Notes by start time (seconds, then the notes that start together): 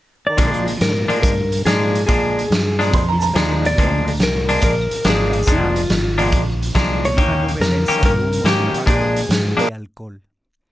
0.27 D5
0.37 A#2 F3 G#3 D4, kick, closed hi-hat
0.68 closed hi-hat
0.81 G#2 A#4, snare, closed hi-hat
1.08 A#2 F3 G#3 D4, muted fingered electric bass stroke, closed hi-hat
1.22 G2 A#4, kick, closed hi-hat
1.52 closed hi-hat
1.65 G#2 A#2 F3 G#3 D4 G#4, snare, closed hi-hat
1.95 closed hi-hat
2.07 A#2 F3 G#3 D4 G#4, kick, closed hi-hat
2.39 closed hi-hat
2.50 G2, snare, closed hi-hat
2.79 A#2 F3 G#3 D4, snare, closed hi-hat
2.94 F2 C6, kick, closed hi-hat
3.09 A#5
3.19 A5 A#5, closed hi-hat
3.35 D#2 A#2 F3 G#3 D4, snare, closed hi-hat
3.65 D5, closed hi-hat
3.78 D2 A#2 F3 G#3 D4, kick, closed hi-hat
4.08 closed hi-hat
4.20 C2 A#4, snare, closed hi-hat
4.49 A#2 F3 G#3 D4, closed hi-hat
4.62 A#1 A#4, kick, closed hi-hat
4.91 closed hi-hat
5.04 G#1 A#2 F3 G#3 D4, snare, closed hi-hat
5.10 G#4
5.33 closed hi-hat
5.47 F1 A#2 F3 G#3 D4, kick, closed hi-hat
5.52 F4
5.76 closed hi-hat
5.89 G#1, snare, closed hi-hat
6.18 A#2 F3 G#3 D4, closed hi-hat
6.32 A#1, kick, closed hi-hat
6.63 closed hi-hat
6.75 C2 A#2 F3 G#3 D4, kick, snare, closed hi-hat
7.05 C#5, closed hi-hat
7.17 D#2 D#3 A#3 C#4 G4, kick, closed hi-hat
7.48 closed hi-hat
7.60 F2 A#4, snare, closed hi-hat
7.88 D#3 A#3 C#4 G4, muted fingered electric bass stroke, closed hi-hat
8.03 G2 A#4, kick, closed hi-hat
8.33 closed hi-hat
8.44 G#2 D#3 A#3 C#4 G4, snare, closed hi-hat
8.73 muted fingered electric bass stroke, closed hi-hat
8.86 A#2 F3 G#3 D4 G#4, kick, closed hi-hat
9.16 closed hi-hat
9.29 G#2, snare, closed hi-hat
9.57 A#2 F3 G#3 D4 A#4, muted fingered electric bass stroke, snare, closed hi-hat